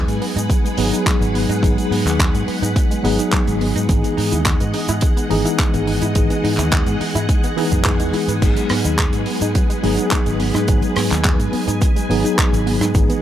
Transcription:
Already playing: F#3 G#3 B3 D#4 G#4 B4 F#5
0.07 G#2 G#3, closed hi-hat, shaker
0.22 B3, open hi-hat
0.36 G#2 D#4, closed hi-hat, shaker
0.50 F#3, kick, closed hi-hat, shaker
0.65 G#3, closed hi-hat, shaker
0.77 G#1 F#3 B3 D#4 G#4, open hi-hat
0.93 D#4, closed hi-hat, shaker
1.06 F#3, kick, clap, closed hi-hat, shaker
1.21 G#1 G#3, closed hi-hat, shaker
1.35 B3, open hi-hat
1.49 G#2 D#4, closed hi-hat, shaker
1.62 G#1 F#3 B3 D#4 G#4, kick, closed hi-hat, shaker
1.78 G#3, closed hi-hat, shaker
1.91 G#2 B3, open hi-hat
2.05 D#2 D#4, clap, closed hi-hat, shaker
2.19 F#3, kick, clap, closed hi-hat, shaker
2.34 G#2 G#3, closed hi-hat, shaker
2.48 B3, muted fingered electric bass stroke, open hi-hat
2.62 G#2 D#4, closed hi-hat, shaker
2.76 F#3, kick, closed hi-hat, shaker
2.91 G#3, closed hi-hat, shaker
3.03 G#1 F#3 B3 D#4 G#4, open hi-hat
3.19 D#4, closed hi-hat, shaker
3.32 F#3, kick, clap, closed hi-hat, shaker
3.47 G#1 G#3, closed hi-hat, shaker
3.61 B3, open hi-hat
3.76 G#2 D#4, closed hi-hat, shaker
3.88 G#1 E3 G#3 B3 D#4 G#4 D#5 F#5, kick, closed hi-hat, shaker
4.04 B3, closed hi-hat, shaker
4.17 G#2 D#4, open hi-hat
4.31 D#2 E4, closed hi-hat, shaker
4.45 G#3, kick, clap, closed hi-hat, shaker
4.60 G#2 B3, closed hi-hat, shaker
4.74 D#4, open hi-hat
4.88 G#2 E4, closed hi-hat, shaker
5.01 G#3, kick, closed hi-hat, shaker
5.17 B3, closed hi-hat, shaker
5.29 G#1 E3 B3 D#4 G#4, open hi-hat
5.45 E4, closed hi-hat, shaker
5.58 G#3, kick, clap, closed hi-hat, shaker
5.74 G#1 B3, closed hi-hat, shaker
5.87 D#4, open hi-hat
6.02 G#2 E4, closed hi-hat, shaker
6.15 G#1 E3 G#3 B3 D#4 G#4, kick, closed hi-hat, shaker
6.30 B3, closed hi-hat, shaker
6.44 G#2 D#4, open hi-hat
6.57 D#2 E4, clap, closed hi-hat, shaker
6.72 G#3, kick, clap, closed hi-hat, shaker
6.86 G#2 B3, closed hi-hat, shaker
7.00 D#4, muted fingered electric bass stroke, open hi-hat
7.15 G#2 E4, closed hi-hat, shaker
7.29 G#3, kick, closed hi-hat, shaker
7.44 B3, closed hi-hat, shaker
7.56 E3 B3 D#4 E4 G#4, open hi-hat
7.72 F#2 G#4, kick, closed hi-hat, shaker
7.85 E4, kick, clap, closed hi-hat, shaker
8.00 E2 G#3, closed hi-hat, shaker
8.13 E4, muted fingered electric bass stroke, open hi-hat
8.28 G#2 B4, closed hi-hat, shaker
8.41 G#1 F#3 B3 D#4 G#4 B4, kick, closed hi-hat, crash, shaker
8.56 G#3, closed hi-hat, shaker
8.69 G#2 B3, cross-stick, open hi-hat
8.84 D#2 D#4, closed hi-hat, shaker
8.98 F#3, kick, clap, closed hi-hat, shaker
9.13 G#2 G#3, closed hi-hat, shaker
9.26 B3, open hi-hat
9.41 G#2 D#4, closed hi-hat, shaker
9.55 F#3, kick, closed hi-hat, shaker
9.70 G#3, closed hi-hat, shaker
9.83 G#1 F#3 B3 D#4 G#4, open hi-hat
9.97 D#4, closed hi-hat, shaker
10.11 F#3, kick, clap, closed hi-hat, shaker
10.26 G#1 G#3, closed hi-hat, shaker
10.40 B3, open hi-hat
10.54 G#2 D#4, cross-stick, closed hi-hat, shaker
10.67 G#1 F#3 B3 D#4 G#4 G#5, kick, closed hi-hat, shaker
10.82 G#3, closed hi-hat, shaker
10.96 G#2 B3, cross-stick, open hi-hat
11.11 D#2 D#4, clap, closed hi-hat, shaker
11.24 F#3, kick, clap, closed hi-hat, shaker
11.39 G#2 G#3, closed hi-hat, shaker
11.53 B3, muted fingered electric bass stroke, open hi-hat
11.68 G#2 D#4, closed hi-hat, shaker
11.81 F#3, kick, closed hi-hat, shaker
11.96 G#3, closed hi-hat, shaker
12.09 G#1 F#3 B3 D#4 G#4, open hi-hat
12.24 D#4, closed hi-hat, shaker
12.38 F#3, kick, clap, closed hi-hat, shaker
12.53 G#1 G#3, closed hi-hat, shaker
12.66 B3, open hi-hat
12.81 G#2 D#4, cross-stick, closed hi-hat, shaker
12.94 G#1 E3 G#3 B3 D#4 G#4 D#5 F#5, kick, closed hi-hat, shaker
13.10 B3, closed hi-hat, shaker

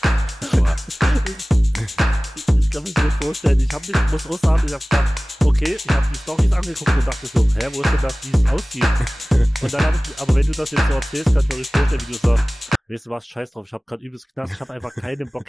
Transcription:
0.04 kick, clap, closed hi-hat, shaker
0.18 shaker
0.29 open hi-hat
0.42 closed hi-hat, shaker
0.53 kick, closed hi-hat, shaker
0.66 clap, shaker
0.78 open hi-hat
0.90 closed hi-hat, shaker
1.02 kick, clap, closed hi-hat, shaker
1.15 shaker
1.26 finger snap, open hi-hat
1.39 closed hi-hat, shaker
1.51 kick, closed hi-hat, shaker
1.64 shaker
1.75 finger snap, open hi-hat
1.88 closed hi-hat, shaker
1.99 kick, clap, closed hi-hat, shaker
2.13 shaker
2.24 open hi-hat
2.37 closed hi-hat, shaker
2.47 kick, closed hi-hat, shaker
2.62 shaker
2.73 open hi-hat
2.86 closed hi-hat, shaker
2.97 kick, clap, closed hi-hat, shaker
3.10 shaker
3.22 finger snap, open hi-hat
3.34 closed hi-hat, shaker
3.46 kick, closed hi-hat, shaker
3.59 shaker
3.70 finger snap, open hi-hat
3.83 closed hi-hat, shaker
3.95 kick, clap, closed hi-hat, shaker
4.08 shaker
4.19 open hi-hat
4.32 closed hi-hat, shaker
4.43 kick, closed hi-hat, shaker
4.57 clap, shaker
4.68 open hi-hat
4.81 closed hi-hat, shaker
4.92 kick, clap, closed hi-hat, shaker
5.06 shaker
5.17 finger snap, open hi-hat
5.29 closed hi-hat, shaker
5.41 kick, closed hi-hat, shaker
5.55 shaker
5.65 finger snap, open hi-hat, ride
5.78 closed hi-hat, shaker
5.90 kick, clap, closed hi-hat, shaker
6.03 shaker
6.14 open hi-hat, ride
6.27 closed hi-hat, shaker
6.39 kick, closed hi-hat, shaker
6.51 shaker
6.63 open hi-hat, ride
6.76 closed hi-hat, shaker
6.87 kick, clap, closed hi-hat, shaker
7.00 shaker
7.12 finger snap, open hi-hat, ride
7.25 closed hi-hat, shaker
7.36 kick, closed hi-hat, shaker
7.49 shaker
7.61 finger snap, open hi-hat, ride
7.74 closed hi-hat, shaker
7.85 kick, clap, closed hi-hat, shaker
7.98 shaker
8.09 open hi-hat, ride
8.22 closed hi-hat, shaker
8.34 kick, closed hi-hat, shaker
8.47 clap, shaker
8.58 open hi-hat, ride
8.71 closed hi-hat, shaker
8.83 kick, clap, closed hi-hat, shaker
8.95 shaker
9.07 finger snap, open hi-hat, ride
9.20 closed hi-hat, shaker
9.31 kick, closed hi-hat, shaker
9.44 shaker
9.56 finger snap, open hi-hat, ride
9.69 closed hi-hat, shaker
9.80 kick, clap, closed hi-hat, shaker
9.93 shaker
10.04 open hi-hat, ride
10.18 closed hi-hat, shaker
10.29 kick, closed hi-hat, shaker
10.42 shaker
10.53 open hi-hat, ride
10.66 closed hi-hat, shaker
10.78 kick, clap, closed hi-hat, shaker
10.91 shaker
11.02 finger snap, open hi-hat, ride
11.15 closed hi-hat, shaker
11.26 kick, closed hi-hat, shaker
11.39 shaker
11.51 finger snap, open hi-hat, ride
11.64 closed hi-hat, shaker
11.75 kick, clap, closed hi-hat, shaker
11.88 shaker
12.00 open hi-hat, ride
12.13 open hi-hat, shaker
12.24 kick, closed hi-hat, shaker
12.36 clap, shaker
12.48 open hi-hat, ride
12.61 closed hi-hat, shaker

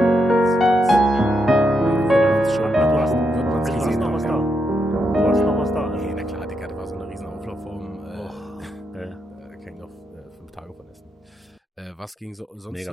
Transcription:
Already playing: F#2 C#3 F#3 A#4 B4 C#5
0.01 A#3
0.30 A#4
0.61 F#5
0.89 C#2 G#5
1.19 G#2
1.48 C#3 D#5
1.80 E3
2.10 C#5
2.74 D#2 D#5
3.11 B2
3.46 D#2
3.84 A#2
4.25 D#3
4.69 G3
4.93 G#1
5.01 D#2
5.09 D#3
5.14 G#3 D#5
5.24 B3
5.32 G#4

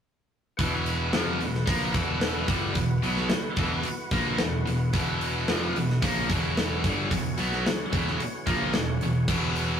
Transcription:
0.57 E1 E2 B2 E3 B3 F#4, kick, open hi-hat
0.86 open hi-hat
1.13 F1 F2 C3 F3, snare, open hi-hat
1.39 E1 E2 B2, open hi-hat
1.54 snare
1.66 A#1 A#2 F3 A#3, kick, open hi-hat
1.94 E1 E2 B2 E3, kick, open hi-hat
2.21 snare, open hi-hat
2.47 G1 G2 D3 G3, kick, open hi-hat
2.74 E1 E2 B2, kick, open hi-hat
3.02 B1 B2 F#3 B3, open hi-hat
3.17 snare
3.29 muted distorted electric guitar stroke, muted picked electric bass stroke, snare, open hi-hat
3.56 E1 E2 B2 E3, kick, open hi-hat
3.83 muted distorted electric guitar stroke, muted picked electric bass stroke, open hi-hat
4.11 A#1 A#2 F3 A#3, kick, open hi-hat
4.38 E1 E2 B2, snare, open hi-hat
4.65 E1 E2 B2, open hi-hat
4.93 E1 E2 B2 E3, kick, open hi-hat
5.21 open hi-hat
5.48 F1 F2 C3 F3, snare, open hi-hat
5.76 E1 E2 B2, open hi-hat
5.90 snare
6.02 A#1 A#2 F3 A#3 C#4, kick, open hi-hat
6.30 E1 E2 B2 E3, kick, open hi-hat
6.57 snare, open hi-hat
6.84 G1 G2 D3 G3, kick, open hi-hat
7.11 E1 E2 B2, kick, open hi-hat
7.37 B1 B2 F#3 B3, open hi-hat
7.52 snare
7.66 muted distorted electric guitar stroke, muted picked electric bass stroke, snare, open hi-hat
7.92 E1 E2 B2 E3, kick, open hi-hat
8.08 snare
8.20 muted picked electric bass stroke, muted distorted electric guitar stroke, open hi-hat
8.46 A#1 A#2 F3 A#3, kick, open hi-hat
8.73 E1 E2 B2, snare, open hi-hat
9.01 E1 E2 B2, open hi-hat
9.28 E1 E2 B2 E3, kick, crash
9.55 open hi-hat

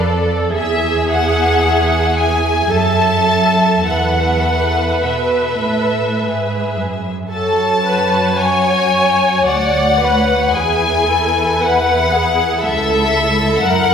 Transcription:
Already playing: F2 A4 D5
0.02 A4
0.54 E2 G#4 E5
1.10 F#5
2.19 G#5
2.71 F#2 A4 E5 A5
3.86 E2 A4 B4 E5 F#5
5.05 B2 A4 E5
5.63 A2
6.20 G#2 G#4 E5
6.77 F#2
7.32 F#2 F#4 A4 C#5 A5
7.86 B4
8.39 C#5 G#5
9.46 D2 D5 F#5
9.99 B4
10.52 E2 E4 G#4 B4 G#5
11.08 A4
11.62 B4 F#5
12.13 G#4
12.62 C#2 A4 E5
13.61 F#2 A#4 F#5

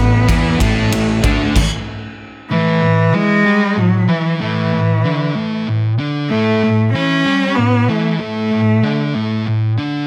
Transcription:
Already playing: A1 A2 B3 A4 F#5 C#6
0.28 E2 E3 E4, kick, ride
0.59 A1 A2 A3, kick, ride
0.91 A1 A2, ride
1.23 D2 D3 D4, kick, ride
1.56 kick, crash
2.50 A2 E3 A3
2.82 A2
3.13 E3 G#3 E4
3.44 G3 G4
3.77 A2 F#3
4.08 E3 E4
4.40 A2 E3 A3
4.73 A2
5.04 D3 D4
5.36 A2 A3
5.67 A2
5.98 D3 D4
6.29 A2 A3
6.63 A2
6.93 E3 C#4 E4
7.25 G3 G4
7.55 A2 B3
7.88 E3 A3 E4
8.20 A2 A3
8.52 A2
8.83 D3 D4
9.15 A2 A3
9.47 A2
9.77 D3 D4

